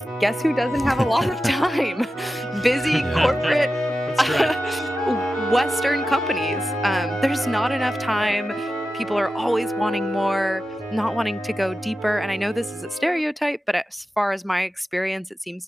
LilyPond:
<<
  \new Staff \with { instrumentName = "Clarinet" } { \time 6/8 \key b \major \tempo 4. = 56 b''4. gis''4 r8 | fis''4. dis''4. | \key gis \phrygian fis''4 gis''8 fis''4 a''8 | gis''4 fis''8 e''4 dis''8 |
e''4 r8 b'4 cis''8 | dis''4. r4 bis'8 | }
  \new Staff \with { instrumentName = "Alto saxophone" } { \time 6/8 \key b \major fis'16 b'16 fis'16 b'16 fis'16 b'16 fis'16 ais'16 fis'16 ais'16 fis'16 ais'16 | fis'16 b'16 fis'16 b'16 fis'16 b'16 fis'16 b'16 fis'16 b'16 fis'16 b'16 | \key gis \phrygian a'16 fis'16 a'16 fis'16 a'16 fis'16 a'16 fis'16 a'16 fis'16 a'16 fis'16 | gis'16 fis'16 gis'16 fis'16 gis'16 fis'16 gis'16 fis'16 gis'16 fis'16 gis'16 fis'16 |
gis'16 a'16 gis'16 a'16 gis'16 a'16 gis'16 a'16 gis'16 a'16 gis'16 a'16 | gis'16 bis'16 gis'16 bis'16 gis'16 bis'16 a'8 gis'8 bis'8 | }
  \new Staff \with { instrumentName = "Tenor saxophone" } { \time 6/8 \key b \major b16 dis'16 b16 dis'16 b16 dis'16 cis'16 e'16 cis'16 e'16 cis'16 e'16 | b16 dis'16 b16 dis'16 b16 dis'16 b16 dis'16 b16 dis'16 b16 dis'16 | \key gis \phrygian fis'16 dis'16 fis'16 dis'16 fis'16 dis'16 fis'16 dis'16 fis'16 dis'16 fis'16 dis'16 | dis'16 bis16 dis'16 bis16 dis'16 bis16 dis'16 bis16 dis'16 bis16 dis'16 bis16 |
e'16 cis'16 e'16 cis'16 e'16 cis'16 e'16 cis'16 e'16 cis'16 e'16 cis'16 | dis'16 bis16 dis'16 bis16 dis'16 bis16 dis'16 bis16 dis'16 bis16 dis'16 bis16 | }
  \new Staff \with { instrumentName = "Bass clarinet" } { \clef bass \time 6/8 \key b \major b,4. ais,4 r8 | b,2. | \key gis \phrygian fis,2. | gis,2~ gis,8 r8 |
a,2. | gis,2~ gis,8 r8 | }
>>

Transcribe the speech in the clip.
Guess who doesn't have a lot of time? Busy Yeah. corporate That's right. Western companies. Um, there's not enough time. People are always wanting more, not wanting to go deeper. And I know this is a stereotype, but as far as my experience, it seems